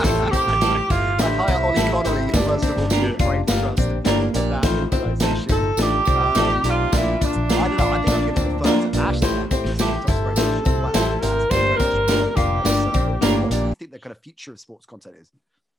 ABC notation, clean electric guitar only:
X:1
M:4/4
L:1/8
Q:1/4=105
K:Aphr
V:1 name="Clean electric guitar"
z2 [G,CEA] z3 [G,CEA] z | z2 [B,DGB] z3 [B,DGB] z | z2 [F,C_EA] z3 [F,CEA] z | z2 [B,DFB] z3 [B,DFB] z |
z2 [G,CEA] z3 [G,CEA] z | z2 [B,DGB] z3 [B,DGB] z |]